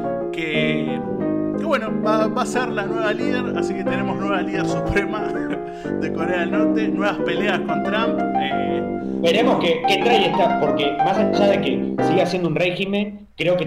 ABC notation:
X:1
M:4/4
L:1/8
Q:1/4=181
K:Cm
V:1 name="Upright piano"
[_D,_D_d] [F,FA]2 [E,Ee]2 [G,G=B] [G,GB] [E,Ee]- | [E,Ee] [A,Ac]2 [A,Ac] [E,Ee] [A,Ac]2 [F,F=A] | [D,Dd] [F,F=A]2 [D,Dd]2 [F,FG] [F,FG] [C,Cc]- | [C,Cc] [E,EG]2 [=E,=EG] [^C,^C^c] [E,EG]2 [F,FA] |
[D,Dd] [F,FA]2 [D,Dd]2 [F,FG] [F,G] [E,Ee] | z2 d =B c2 f d | e f g f3 z2 | z3 g (3a g a b f |
e f g =e f2 z2 | [C,G,B,CEG] z6 z |]
V:2 name="Upright piano"
z8 | z8 | z8 | z8 |
z8 | [E,B,D]3 z [F,A,C]4 | [E,B,D] z3 [F,=B,D] z3 | [E,B,D] z3 [F,A,C] z3 |
[E,B,D] z3 [F,=B,D]3 z | z8 |]
V:3 name="Tuba" clef=bass
B,,, z2 E,,3 A,,,2- | A,,,3 E,,3 D,,2- | D,,3 G,,,3 C,,2- | C,,3 =A,,,3 D,,2- |
D,, z2 G,,,3 C,,2- | C,,3 D,,3 C,,2- | C,,3 G,,,3 C,,2- | C,,3 D,,3 C,,2- |
C,, z2 G,,,3 C,,2 | C,, z6 z |]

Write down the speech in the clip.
que, que bueno, va, a ser la nueva líder, así que tenemos nueva líder suprema de Corea del Norte, nuevas peleas con Trump. Eh. Veremos qué, trae esta, porque más allá de que siga siendo un régimen, creo que